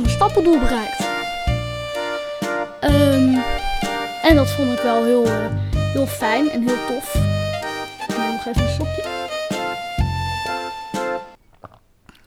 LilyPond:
<<
  \new Staff \with { instrumentName = "Fiddle" } { \time 3/4 \key bes \major \tempo 4 = 127 d''8 ees''8 f''8 g''8 f''4 | d''2~ d''8 r8 | d''8 ees''16. g''32 f''8 g''8 f''4 | d''2~ d''8 r8 |
ees''8. d''16 ees''8 ees''8 g''8. d''16 | ees''8. f''16 g''8. a''16 g''8. r16 | d''8 ees''8 f''8 ees''8 f''4 | a''2~ a''8 r8 | }
  \new Staff \with { instrumentName = "Accordion" } { \time 3/4 \key bes \major r4 <d' f' bes'>8 r8 <d' f' bes'>8 r8 | r4 <d' f' bes'>8 r8 <d' f' bes'>8 r8 | r4 <d' g' bes'>8 r8 <d' g' bes'>8 r8 | r4 <d' g' bes'>8 r8 <d' g' bes'>8 r8 |
r4 <ees' g' bes'>8 r8 <ees' g' bes'>8 r8 | r4 <ees' g' bes'>8 r8 <ees' g' bes'>8 r8 | r4 <c' f' a'>8 r8 <c' f' a'>8 r8 | r4 <c' f' a'>8 r8 <c' f' a'>8 r8 | }
  \new Staff \with { instrumentName = "Double bass" } { \clef bass \time 3/4 \key bes \major bes,,8 r2 r8 | bes,,8 r2 r8 | g,,8 r2 r8 | g,,8 r4. a,,8 g,,8 |
g,,8 r2 r8 | g,,8 r2 r8 | f,,8 r2 r8 | f,,8 r2 r8 | }
  \new DrumStaff \with { instrumentName = "Drums" } \drummode { \time 3/4 <bd cymr>8 cymr8 cymr4 <cymr sn>4 | <bd cymr>4 cymr4 <cymr sn>4 | <bd cymr>8 cymr8 cymr4 <cymr sn>4 | <bd cymr>4 cymr4 <cymr sn>4 |
<bd cymr>8 cymr8 cymr4 <cymr sn>4 | <bd cymr>4 cymr4 <cymr sn>4 | <bd cymr>8 cymr8 cymr4 <cymr sn>4 | <bd cymr>4 cymr4 <cymr sn>4 | }
>>